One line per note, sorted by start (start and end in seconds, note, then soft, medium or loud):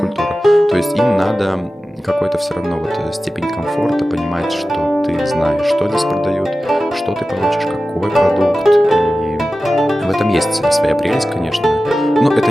0.00 0.16 A#4 medium
0.18 0.37 F3 medium
0.18 0.43 F4 medium
0.44 0.63 E3 medium
0.44 0.69 G#4 medium
0.71 0.90 D3 soft
0.71 0.97 E4 medium
0.98 1.18 B3 soft
0.98 1.24 D4 medium
1.20 2.83 A2 soft
1.20 2.84 E3 soft
1.25 2.05 C4 medium
2.08 2.47 D4 medium
2.51 2.64 E4 soft
2.64 2.90 G#4 medium
2.84 3.62 A2 soft
2.84 3.63 G3 soft
2.84 3.64 C#4 soft
2.90 3.40 A4 medium
3.42 3.67 E4 medium
3.62 4.39 D3 soft
3.62 4.38 F3 soft
3.62 4.41 D4 soft
3.68 3.92 F4 medium
3.92 4.17 G4 medium
4.17 4.42 F4 medium
4.38 5.14 G2 soft
4.38 5.15 F3 soft
4.38 5.16 B3 soft
4.43 4.68 E4 medium
4.70 5.17 D4 medium
5.13 5.89 C3 medium
5.13 5.90 G3 soft
5.19 5.31 C4 medium
5.31 5.44 D4 soft
5.45 5.57 E4 medium
5.59 5.70 D4 medium
5.70 5.94 E4 medium
5.89 6.63 D3 soft
5.89 6.65 F3 soft
5.89 6.45 A3 soft
5.95 6.42 F4 medium
6.45 6.68 C4 medium
6.63 7.37 E2 medium
6.63 7.38 E3 soft
6.67 7.39 G#3 soft
6.67 6.80 D4 medium
6.80 6.91 E4 medium
6.91 7.15 F4 medium
7.16 7.29 E4 medium
7.29 7.41 C4 medium
7.37 8.09 A2 medium
7.37 8.11 E3 soft
7.41 8.13 A3 soft
7.41 7.66 D4 medium
7.66 8.02 C4 medium
8.03 8.15 E4 medium
8.10 8.84 G#2 medium
8.10 8.85 E3 soft
8.14 8.87 B3 medium
8.14 8.28 D4 loud
8.29 8.41 C4 medium
8.41 8.53 D4 medium
8.54 8.66 E4 medium
8.66 8.89 G#4 loud
8.85 9.59 A2 medium
8.85 9.60 E3 soft
8.89 9.62 C4 medium
8.89 9.38 A4 medium
9.40 9.52 E4 medium
9.52 9.65 G4 medium
9.60 10.32 A2 medium
9.60 10.34 D3 medium
9.60 10.37 D4 soft
9.65 9.77 F4 loud
9.78 9.89 A4 medium
9.89 10.02 G4 medium
10.02 10.13 E4 medium
10.14 10.38 F4 medium
10.33 11.06 A2 medium
10.33 11.10 E3 medium
10.38 11.11 C4 medium
10.38 10.63 E4 medium
10.63 11.12 D4 medium
11.07 11.84 A2 medium
11.07 11.85 F3 soft
11.07 11.86 B3 medium
11.13 11.50 E4 loud
11.52 11.64 F4 medium
11.64 11.89 A4 loud
11.85 12.50 D3 medium
11.85 12.50 F3 soft
11.85 12.50 A#3 soft
11.91 12.15 A#4 loud
12.16 12.29 A4 medium
12.30 12.43 G4 medium
12.43 12.50 F4 loud